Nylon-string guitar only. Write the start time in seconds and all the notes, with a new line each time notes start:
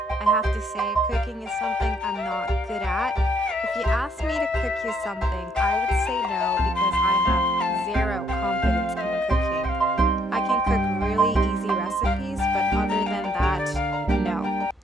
6.59 F2
7.26 F3 A3 C4
7.95 C3
8.63 F3 A3 C4
9.30 C3
9.98 G3 C4 D#4
10.66 G2
11.35 G3 C4 D#4
12.03 G2
12.71 G3 A#3 D4
13.40 D3
14.08 G3 A#3 D4